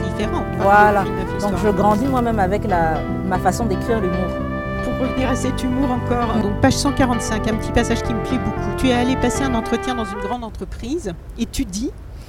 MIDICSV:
0, 0, Header, 1, 4, 480
1, 0, Start_track
1, 0, Tempo, 521739
1, 1157, Time_signature, 4, 2, 24, 8
1, 9504, End_track
2, 0, Start_track
2, 0, Title_t, "Flugelhorn"
2, 0, Program_c, 0, 56
2, 0, Note_on_c, 0, 69, 93
2, 208, Note_on_c, 0, 67, 90
2, 222, Note_off_c, 0, 69, 0
2, 563, Note_off_c, 0, 67, 0
2, 567, Note_on_c, 0, 67, 92
2, 897, Note_off_c, 0, 67, 0
2, 929, Note_on_c, 0, 69, 99
2, 1169, Note_on_c, 0, 71, 111
2, 1183, Note_off_c, 0, 69, 0
2, 1403, Note_off_c, 0, 71, 0
2, 1410, Note_on_c, 0, 71, 97
2, 1850, Note_off_c, 0, 71, 0
2, 3567, Note_on_c, 0, 72, 97
2, 3689, Note_on_c, 0, 74, 112
2, 3703, Note_off_c, 0, 72, 0
2, 4043, Note_off_c, 0, 74, 0
2, 4051, Note_on_c, 0, 74, 111
2, 5012, Note_on_c, 0, 71, 92
2, 5026, Note_off_c, 0, 74, 0
2, 5245, Note_off_c, 0, 71, 0
2, 5254, Note_on_c, 0, 71, 87
2, 5929, Note_off_c, 0, 71, 0
2, 7168, Note_on_c, 0, 69, 89
2, 7408, Note_on_c, 0, 67, 91
2, 7422, Note_off_c, 0, 69, 0
2, 7888, Note_on_c, 0, 65, 94
2, 7902, Note_off_c, 0, 67, 0
2, 8249, Note_on_c, 0, 69, 104
2, 8263, Note_off_c, 0, 65, 0
2, 8610, Note_on_c, 0, 67, 99
2, 8623, Note_off_c, 0, 69, 0
2, 8844, Note_off_c, 0, 67, 0
2, 8852, Note_on_c, 0, 67, 102
2, 9335, Note_on_c, 0, 71, 103
2, 9349, Note_off_c, 0, 67, 0
2, 9504, Note_off_c, 0, 71, 0
2, 9504, End_track
3, 0, Start_track
3, 0, Title_t, "Tine electric piano"
3, 0, Program_c, 1, 4
3, 0, Control_c, 1, 64, 127
3, 0, Note_on_c, 1, 57, 74
3, 0, Note_on_c, 1, 64, 70
3, 0, Note_on_c, 1, 65, 68
3, 0, Note_on_c, 1, 74, 77
3, 467, Note_off_c, 1, 57, 0
3, 469, Note_off_c, 1, 64, 0
3, 471, Note_off_c, 1, 65, 0
3, 472, Note_off_c, 1, 74, 0
3, 553, Note_on_c, 1, 57, 69
3, 556, Note_on_c, 1, 64, 65
3, 560, Note_on_c, 1, 65, 65
3, 565, Note_on_c, 1, 74, 81
3, 760, Note_off_c, 1, 57, 0
3, 761, Note_off_c, 1, 64, 0
3, 764, Note_off_c, 1, 65, 0
3, 766, Note_off_c, 1, 74, 0
3, 792, Note_on_c, 1, 57, 75
3, 796, Note_on_c, 1, 64, 68
3, 800, Note_on_c, 1, 65, 67
3, 804, Note_on_c, 1, 74, 78
3, 905, Note_off_c, 1, 64, 0
3, 913, Note_on_c, 1, 59, 80
3, 915, Note_off_c, 1, 57, 0
3, 916, Note_on_c, 1, 64, 69
3, 918, Note_on_c, 1, 52, 61
3, 919, Note_off_c, 1, 65, 0
3, 919, Note_on_c, 1, 67, 74
3, 921, Note_off_c, 1, 74, 0
3, 923, Note_on_c, 1, 76, 83
3, 928, Control_c, 1, 64, 0
3, 1085, Control_c, 1, 64, 127
3, 1427, Note_off_c, 1, 59, 0
3, 1428, Note_off_c, 1, 64, 0
3, 1430, Note_off_c, 1, 67, 0
3, 1432, Note_off_c, 1, 76, 0
3, 1513, Note_on_c, 1, 59, 72
3, 1516, Note_on_c, 1, 64, 67
3, 1521, Note_on_c, 1, 67, 69
3, 1524, Note_on_c, 1, 76, 81
3, 1601, Note_off_c, 1, 52, 0
3, 1822, Note_off_c, 1, 59, 0
3, 1824, Note_off_c, 1, 64, 0
3, 1826, Note_off_c, 1, 67, 0
3, 1827, Note_off_c, 1, 76, 0
3, 1872, Note_on_c, 1, 59, 70
3, 1876, Note_on_c, 1, 64, 66
3, 1880, Note_on_c, 1, 67, 68
3, 1883, Note_on_c, 1, 76, 81
3, 2386, Note_off_c, 1, 59, 0
3, 2388, Note_off_c, 1, 64, 0
3, 2390, Note_off_c, 1, 67, 0
3, 2392, Note_off_c, 1, 76, 0
3, 2471, Note_on_c, 1, 59, 85
3, 2474, Note_on_c, 1, 64, 80
3, 2477, Note_on_c, 1, 67, 76
3, 2482, Note_on_c, 1, 76, 94
3, 2679, Note_off_c, 1, 59, 0
3, 2680, Note_off_c, 1, 64, 0
3, 2682, Note_off_c, 1, 67, 0
3, 2684, Note_off_c, 1, 76, 0
3, 2710, Note_on_c, 1, 59, 83
3, 2713, Note_on_c, 1, 64, 78
3, 2717, Note_on_c, 1, 67, 78
3, 2720, Note_on_c, 1, 76, 96
3, 3021, Note_off_c, 1, 59, 0
3, 3022, Note_off_c, 1, 64, 0
3, 3024, Note_off_c, 1, 67, 0
3, 3026, Note_off_c, 1, 76, 0
3, 3073, Note_on_c, 1, 60, 87
3, 3076, Note_on_c, 1, 64, 79
3, 3078, Note_on_c, 1, 48, 77
3, 3079, Note_on_c, 1, 67, 83
3, 3083, Note_on_c, 1, 74, 96
3, 3087, Control_c, 1, 64, 0
3, 3264, Control_c, 1, 64, 127
3, 3382, Note_off_c, 1, 60, 0
3, 3383, Note_off_c, 1, 64, 0
3, 3385, Note_off_c, 1, 67, 0
3, 3387, Note_off_c, 1, 74, 0
3, 3431, Note_on_c, 1, 60, 69
3, 3435, Note_on_c, 1, 64, 68
3, 3438, Note_on_c, 1, 67, 67
3, 3442, Note_on_c, 1, 74, 80
3, 3741, Note_off_c, 1, 60, 0
3, 3743, Note_off_c, 1, 64, 0
3, 3745, Note_off_c, 1, 67, 0
3, 3747, Note_off_c, 1, 74, 0
3, 3761, Note_off_c, 1, 48, 0
3, 3793, Note_on_c, 1, 60, 74
3, 3797, Note_on_c, 1, 64, 70
3, 3801, Note_on_c, 1, 67, 69
3, 3804, Note_on_c, 1, 74, 85
3, 4307, Note_off_c, 1, 60, 0
3, 4309, Note_off_c, 1, 64, 0
3, 4311, Note_off_c, 1, 67, 0
3, 4312, Note_off_c, 1, 74, 0
3, 4394, Note_on_c, 1, 60, 74
3, 4398, Note_on_c, 1, 64, 66
3, 4401, Note_on_c, 1, 67, 63
3, 4406, Note_on_c, 1, 74, 75
3, 4600, Note_off_c, 1, 60, 0
3, 4602, Note_off_c, 1, 64, 0
3, 4604, Note_off_c, 1, 67, 0
3, 4606, Note_off_c, 1, 74, 0
3, 4631, Note_on_c, 1, 60, 91
3, 4635, Note_on_c, 1, 64, 82
3, 4639, Note_on_c, 1, 67, 85
3, 4643, Note_on_c, 1, 74, 99
3, 4745, Note_off_c, 1, 67, 0
3, 4752, Note_off_c, 1, 74, 0
3, 4753, Note_on_c, 1, 59, 98
3, 4754, Note_off_c, 1, 60, 0
3, 4756, Note_off_c, 1, 64, 0
3, 4756, Note_on_c, 1, 67, 87
3, 4758, Note_on_c, 1, 43, 79
3, 4760, Note_on_c, 1, 69, 87
3, 4763, Note_on_c, 1, 74, 104
3, 4769, Control_c, 1, 64, 0
3, 4928, Control_c, 1, 64, 127
3, 5267, Note_off_c, 1, 59, 0
3, 5268, Note_off_c, 1, 67, 0
3, 5270, Note_off_c, 1, 69, 0
3, 5272, Note_off_c, 1, 74, 0
3, 5351, Note_on_c, 1, 59, 75
3, 5356, Note_on_c, 1, 67, 68
3, 5359, Note_on_c, 1, 69, 69
3, 5362, Note_on_c, 1, 74, 83
3, 5441, Note_off_c, 1, 43, 0
3, 5661, Note_off_c, 1, 59, 0
3, 5664, Note_off_c, 1, 67, 0
3, 5665, Note_off_c, 1, 69, 0
3, 5667, Note_off_c, 1, 74, 0
3, 5711, Note_on_c, 1, 59, 76
3, 5715, Note_on_c, 1, 67, 66
3, 5719, Note_on_c, 1, 69, 70
3, 5723, Note_on_c, 1, 74, 86
3, 6226, Note_off_c, 1, 59, 0
3, 6228, Note_off_c, 1, 67, 0
3, 6230, Note_off_c, 1, 69, 0
3, 6232, Note_off_c, 1, 74, 0
3, 6312, Note_on_c, 1, 59, 86
3, 6316, Note_on_c, 1, 67, 82
3, 6319, Note_on_c, 1, 69, 79
3, 6323, Note_on_c, 1, 74, 95
3, 6519, Note_off_c, 1, 59, 0
3, 6521, Note_off_c, 1, 67, 0
3, 6523, Note_off_c, 1, 69, 0
3, 6525, Note_off_c, 1, 74, 0
3, 6551, Note_on_c, 1, 59, 94
3, 6555, Note_on_c, 1, 67, 85
3, 6558, Note_on_c, 1, 69, 85
3, 6562, Note_on_c, 1, 74, 97
3, 6861, Note_off_c, 1, 59, 0
3, 6863, Note_off_c, 1, 67, 0
3, 6865, Note_off_c, 1, 69, 0
3, 6867, Note_off_c, 1, 74, 0
3, 6911, Note_on_c, 1, 62, 94
3, 6915, Note_on_c, 1, 65, 77
3, 6919, Note_on_c, 1, 69, 85
3, 6923, Note_on_c, 1, 76, 98
3, 6931, Control_c, 1, 64, 0
3, 7105, Control_c, 1, 64, 127
3, 7221, Note_off_c, 1, 62, 0
3, 7223, Note_off_c, 1, 65, 0
3, 7225, Note_off_c, 1, 69, 0
3, 7227, Note_off_c, 1, 76, 0
3, 7270, Note_on_c, 1, 62, 74
3, 7274, Note_on_c, 1, 65, 71
3, 7278, Note_on_c, 1, 69, 69
3, 7282, Note_on_c, 1, 76, 87
3, 7581, Note_off_c, 1, 62, 0
3, 7583, Note_off_c, 1, 65, 0
3, 7584, Note_off_c, 1, 69, 0
3, 7587, Note_off_c, 1, 76, 0
3, 7629, Note_on_c, 1, 62, 75
3, 7633, Note_on_c, 1, 65, 67
3, 7636, Note_on_c, 1, 69, 66
3, 7640, Note_on_c, 1, 77, 86
3, 8145, Note_off_c, 1, 62, 0
3, 8147, Note_off_c, 1, 65, 0
3, 8149, Note_off_c, 1, 69, 0
3, 8150, Note_off_c, 1, 77, 0
3, 8229, Note_on_c, 1, 62, 71
3, 8233, Note_on_c, 1, 65, 69
3, 8235, Note_on_c, 1, 69, 65
3, 8239, Note_on_c, 1, 76, 83
3, 8438, Note_off_c, 1, 62, 0
3, 8440, Note_off_c, 1, 65, 0
3, 8441, Note_off_c, 1, 69, 0
3, 8443, Note_off_c, 1, 76, 0
3, 8469, Note_on_c, 1, 62, 74
3, 8473, Note_on_c, 1, 65, 68
3, 8478, Note_on_c, 1, 69, 71
3, 8482, Note_on_c, 1, 76, 86
3, 8589, Note_off_c, 1, 76, 0
3, 8589, Note_on_c, 1, 59, 79
3, 8594, Note_off_c, 1, 62, 0
3, 8594, Note_on_c, 1, 64, 69
3, 8595, Note_off_c, 1, 65, 0
3, 8596, Note_on_c, 1, 67, 74
3, 8598, Note_off_c, 1, 69, 0
3, 8600, Note_on_c, 1, 76, 90
3, 8607, Control_c, 1, 64, 0
3, 8702, Control_c, 1, 64, 127
3, 8798, Note_off_c, 1, 59, 0
3, 8800, Note_off_c, 1, 64, 0
3, 8801, Note_off_c, 1, 67, 0
3, 8803, Note_off_c, 1, 76, 0
3, 8851, Control_c, 1, 64, 0
3, 9504, End_track
4, 0, Start_track
4, 0, Title_t, "Fretless electric bass"
4, 0, Program_c, 2, 35
4, 0, Note_on_c, 2, 29, 100
4, 132, Note_off_c, 2, 29, 0
4, 200, Note_on_c, 2, 29, 102
4, 372, Note_off_c, 2, 29, 0
4, 439, Note_on_c, 2, 29, 100
4, 612, Note_off_c, 2, 29, 0
4, 679, Note_on_c, 2, 29, 101
4, 851, Note_off_c, 2, 29, 0
4, 917, Note_on_c, 2, 28, 93
4, 1263, Note_off_c, 2, 28, 0
4, 1398, Note_on_c, 2, 28, 88
4, 1571, Note_off_c, 2, 28, 0
4, 1640, Note_on_c, 2, 28, 99
4, 1812, Note_off_c, 2, 28, 0
4, 1878, Note_on_c, 2, 28, 100
4, 2051, Note_off_c, 2, 28, 0
4, 2120, Note_on_c, 2, 28, 98
4, 2292, Note_off_c, 2, 28, 0
4, 2357, Note_on_c, 2, 28, 99
4, 2530, Note_off_c, 2, 28, 0
4, 2598, Note_on_c, 2, 28, 95
4, 2771, Note_off_c, 2, 28, 0
4, 2840, Note_on_c, 2, 35, 85
4, 3012, Note_off_c, 2, 35, 0
4, 3079, Note_on_c, 2, 36, 104
4, 3251, Note_off_c, 2, 36, 0
4, 3318, Note_on_c, 2, 36, 93
4, 3490, Note_off_c, 2, 36, 0
4, 3558, Note_on_c, 2, 36, 94
4, 3731, Note_off_c, 2, 36, 0
4, 3799, Note_on_c, 2, 36, 99
4, 3971, Note_off_c, 2, 36, 0
4, 4039, Note_on_c, 2, 36, 106
4, 4211, Note_off_c, 2, 36, 0
4, 4276, Note_on_c, 2, 36, 99
4, 4450, Note_off_c, 2, 36, 0
4, 4518, Note_on_c, 2, 36, 99
4, 4691, Note_off_c, 2, 36, 0
4, 4757, Note_on_c, 2, 31, 97
4, 5103, Note_off_c, 2, 31, 0
4, 5238, Note_on_c, 2, 31, 91
4, 5411, Note_off_c, 2, 31, 0
4, 5479, Note_on_c, 2, 31, 105
4, 5651, Note_off_c, 2, 31, 0
4, 5717, Note_on_c, 2, 31, 106
4, 5890, Note_off_c, 2, 31, 0
4, 5959, Note_on_c, 2, 31, 100
4, 6131, Note_off_c, 2, 31, 0
4, 6199, Note_on_c, 2, 31, 88
4, 6371, Note_off_c, 2, 31, 0
4, 6436, Note_on_c, 2, 31, 107
4, 6609, Note_off_c, 2, 31, 0
4, 6676, Note_on_c, 2, 28, 83
4, 6849, Note_off_c, 2, 28, 0
4, 6917, Note_on_c, 2, 29, 104
4, 7090, Note_off_c, 2, 29, 0
4, 7157, Note_on_c, 2, 29, 94
4, 7330, Note_off_c, 2, 29, 0
4, 7398, Note_on_c, 2, 29, 92
4, 7571, Note_off_c, 2, 29, 0
4, 7638, Note_on_c, 2, 29, 109
4, 7811, Note_off_c, 2, 29, 0
4, 7879, Note_on_c, 2, 29, 105
4, 8052, Note_off_c, 2, 29, 0
4, 8118, Note_on_c, 2, 29, 104
4, 8290, Note_off_c, 2, 29, 0
4, 8357, Note_on_c, 2, 29, 107
4, 8530, Note_off_c, 2, 29, 0
4, 8596, Note_on_c, 2, 28, 94
4, 8769, Note_off_c, 2, 28, 0
4, 9504, End_track
0, 0, End_of_file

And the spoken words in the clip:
différent. Voilà. Donc je grandis moi-même avec la, ma façon d'écrire l'humour. Pour revenir à cet humour encore, donc page 145, un petit passage qui me plaît beaucoup. Tu es allé passer un entretien dans une grande entreprise et tu dis